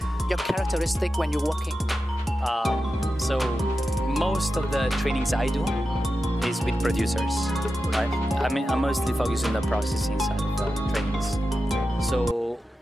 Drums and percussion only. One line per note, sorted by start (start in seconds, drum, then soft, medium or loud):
0.01 closed hi-hat medium
0.20 closed hi-hat medium
0.38 clap loud
0.38 closed hi-hat medium
0.58 closed hi-hat medium
0.76 closed hi-hat medium
0.81 closed hi-hat medium
0.86 closed hi-hat medium
0.91 closed hi-hat soft
0.95 closed hi-hat medium
1.14 closed hi-hat medium
1.33 closed hi-hat medium
1.39 closed hi-hat medium
1.46 closed hi-hat medium
1.52 closed hi-hat medium
1.58 closed hi-hat soft
1.64 closed hi-hat soft
1.71 closed hi-hat medium
1.80 closed hi-hat medium
1.89 clap loud
1.89 closed hi-hat medium
2.27 closed hi-hat medium
2.46 closed hi-hat medium
2.65 closed hi-hat medium
3.03 closed hi-hat medium
3.22 closed hi-hat medium
3.40 clap loud
3.40 closed hi-hat medium
3.59 closed hi-hat medium
3.78 closed hi-hat medium
3.83 closed hi-hat medium
3.88 closed hi-hat medium
3.92 closed hi-hat soft
3.97 closed hi-hat medium
4.16 closed hi-hat medium
4.35 closed hi-hat medium
4.54 closed hi-hat medium
4.63 cross-stick medium
4.73 closed hi-hat medium
4.91 clap loud
4.91 closed hi-hat medium
5.29 closed hi-hat medium
5.48 closed hi-hat medium
5.67 closed hi-hat medium
6.05 closed hi-hat medium
6.24 closed hi-hat medium
6.42 clap loud
6.42 closed hi-hat medium
6.61 closed hi-hat medium
6.80 closed hi-hat medium
6.85 closed hi-hat medium
6.90 closed hi-hat medium
6.94 closed hi-hat soft
6.99 closed hi-hat medium
7.18 closed hi-hat medium
7.37 closed hi-hat medium
7.43 closed hi-hat medium
7.49 closed hi-hat medium
7.56 closed hi-hat medium
7.62 cross-stick medium
7.62 closed hi-hat soft
7.68 closed hi-hat soft
7.75 closed hi-hat medium
7.84 closed hi-hat medium
7.93 clap loud
7.93 closed hi-hat medium
8.31 closed hi-hat medium
8.41 cross-stick loud
8.50 closed hi-hat medium
8.69 closed hi-hat medium
9.07 closed hi-hat medium
9.25 closed hi-hat medium
9.44 clap loud
9.44 closed hi-hat medium
9.63 closed hi-hat medium
9.82 closed hi-hat medium
9.87 closed hi-hat medium
9.92 closed hi-hat medium
9.96 closed hi-hat soft
10.01 closed hi-hat medium
10.20 closed hi-hat medium
10.39 closed hi-hat medium
10.58 closed hi-hat medium
10.67 cross-stick medium
10.76 closed hi-hat medium
10.95 clap loud
10.95 closed hi-hat medium
11.33 closed hi-hat medium
11.52 closed hi-hat medium
11.71 closed hi-hat medium
12.09 closed hi-hat medium
12.27 closed hi-hat medium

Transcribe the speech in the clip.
your characteristic when you're working Um, so most of the trainings I do is with producers, right? I mean, I mostly focus on the processing side of uh, trainings. So,